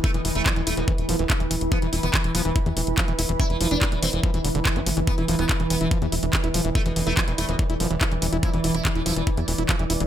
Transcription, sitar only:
\new Staff \with { instrumentName = "Sitar" } { \clef bass \time 4/4 \key c \major \tempo 4 = 143 a16 b,16 b,16 a16 b,16 b,16 a16 b,16 r2 | b16 e16 e16 b16 e16 e16 b16 e16 r2 | e'16 e16 e16 d'16 e16 e16 c'16 e16 r2 | b16 e16 e16 b16 e16 e16 b16 e16 r2 |
a16 b,16 b,16 a16 b,16 b,16 a16 b,16 r2 | e'16 e16 e16 e'16 e16 e16 e'16 e16 r2 | }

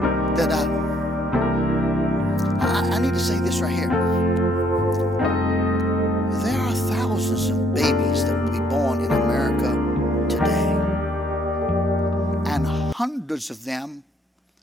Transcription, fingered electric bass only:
\new Staff \with { instrumentName = "Fingered electric bass" } { \clef bass \time 6/8 \key f \mixolydian \tempo 4. = 46 c,4. c,4 g,,8 | f,,4. f,,4 g,,8 | f,,4. g,,4 g,,8 | f,,4. d,4 d,8 |
ees,4. f,4 ees,8 | }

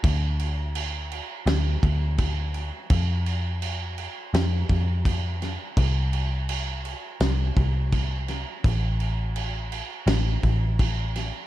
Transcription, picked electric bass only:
\new Staff \with { instrumentName = "Picked electric bass" } { \clef bass \time 4/4 \key d \lydian \tempo 4 = 84 d,2 d,8 d,4. | f,2 f,8 f,4. | c,2 c,8 c,4. | a,,2 a,,8 a,,4. | }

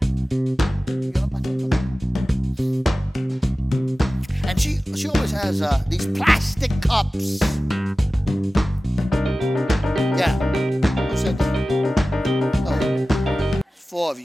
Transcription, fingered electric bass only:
\new Staff \with { instrumentName = "Fingered electric bass" } { \clef bass \time 4/4 \key c \minor \tempo 4 = 106 c,8 c8 g,,8 c8 c,16 c,16 c8 c,8 b,,8 | c,8 c8 g,,8 c8 c,16 c,16 c8 c,8 fis,,8 | g,,8 g,8 d,8 g,8 g,,16 g,,16 g,8 g,,8 fis,,8 | g,,8 g,8 d,8 g,8 g,,16 g,,16 g,8 g,,8 b,,8 |
c,8 c8 g,,8 c8 c,16 c,16 c8 c,8 b,,8 | c,8 c8 g,,8 c8 c,16 c,16 c8 c,8 fis,,8 | }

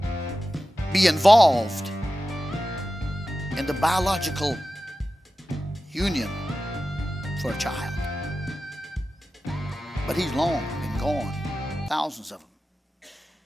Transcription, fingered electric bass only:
\new Staff \with { instrumentName = "Fingered electric bass" } { \clef bass \time 4/4 \key g \minor \tempo 4 = 121 f,8 g,,8 r8 g,2~ g,8 | g,,4 bes,,8 g,,8 g,,8 g,,8 c,8 g,,8 | f,8 g,,8 r2 g,,8 r8 | g,,4 bes,,8 g,,8 g,,8 g,,8 c,8 g,,8 |
f,8 g,,8 r2 g,,8 r8 | g,,4 bes,,8 g,,8 g,,8 g,,8 c,8 g,,8 | }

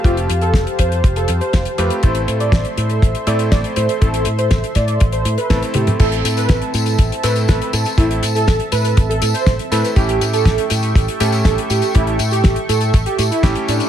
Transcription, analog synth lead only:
\new Staff \with { instrumentName = "Analog synth lead" } { \time 4/4 \key a \minor \tempo 4 = 121 f'8 r16 a'8 r16 c''8 r16 a'16 r16 c''8 r16 b'16 r16 | c''8 r16 d''8. r4 d''16 r16 d''16 r16 c''16 r16 | a'8 r16 c''8 r16 d''8 r16 c''16 r16 b'8 r16 g'16 r16 | a'8 r16 b'8. r4 b'16 r16 b'16 r16 a'16 r16 |
e'8 r16 a'8 r16 b'8 r16 a'16 r16 c''8 r16 b'16 r16 | g'8 r16 a'8. r4 a'16 r16 a'16 r16 g'16 r16 | e'8 r16 g'8 r16 a'8 r16 g'16 r16 e'8 r16 d'16 r16 | }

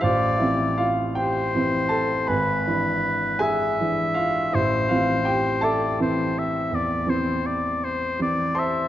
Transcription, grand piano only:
\new Staff \with { instrumentName = "Grand piano" } { \time 12/8 \key a \minor \tempo 4. = 54 << { <f' c'' f''>8 <e' e''>8 <f' f''>8 <g' g''>4 <a' a''>8 <b' gis'' b''>4. <gis' e'' gis''>4 <f' f''>8 | <e' c'' e''>8 <f' f''>8 <g' g''>8 <a' e'' a''>1 <c'' a'' c'''>8 | } \\ { a,,8 <e c'>4. <e c' e'>4 gis,,8 <e d' e'>4. <e d' e'>4 | a,,8 <e c' e'>4. <e c' e'>4 e,8 <e c' e'>4. <e c' e'>4 | } >> }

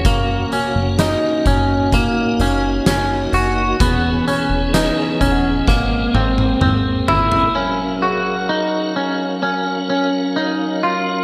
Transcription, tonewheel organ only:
<<
  \new Staff \with { instrumentName = "Tonewheel organ" } { \time 4/4 \key fis \mixolydian \tempo 4 = 64 cis'2 dis'2 | cis'2 ais2 | \key ges \major f''1 | }
  \new Staff \with { instrumentName = "Tonewheel organ" } { \time 4/4 \key fis \mixolydian <ais fis'>1 | <e b gis'>2 <gis bis>2 | \key ges \major <ges des' bes'>1 | }
>>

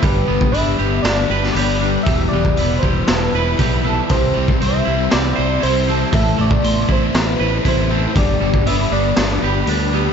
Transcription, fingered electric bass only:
\new Staff \with { instrumentName = "Fingered electric bass" } { \clef bass \time 4/4 \key g \major \tempo 4 = 118 g,,8 g,,8 g,,8 g,,8 g,,8 g,,8 g,,4 | e,,8 e,,8 e,,8 e,,8 e,,8 e,,8 b,,4 | c,8 c,8 c,8 c,8 c,8 c,8 c,4 | a,,8 a,,8 a,,8 a,,8 a,,8 a,,8 a,,4 |
g,,8 g,,8 g,,8 g,,8 g,,8 g,,8 d,4 | }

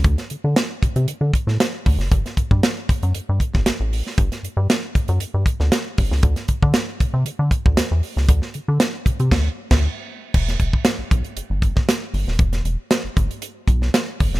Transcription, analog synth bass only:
\new Staff \with { instrumentName = "Analog synth bass" } { \clef bass \time 4/4 \key e \minor \tempo 4 = 117 d,16 r16 d16 d16 r8 c16 c16 d16 d16 r16 a,16 r8 d,16 fis,,16 | g,,16 r16 g,16 g,16 r8 fis,16 fis,16 g,16 g,16 r16 g,,16 a,,16 a,,8 r16 | g,,16 r16 g,16 g,16 r8 fis,16 fis,16 g,16 g,16 r16 d,16 r8 g,,16 cis,16 | d,16 r16 d16 d16 r8 c16 c16 d16 d16 r16 d,16 e,16 e,16 r16 cis,16 |
d,16 r16 d16 d16 r8 c16 c16 d,8 r16 d,8 r8. | e,,8 e,,16 r8 b,,16 b,,16 r16 g,,16 g,,8 r8. g,,16 dis,,16 | e,,8 e,,16 r8 g,,16 g,,16 r8. b,,8 r8 g,,16 dis,,16 | }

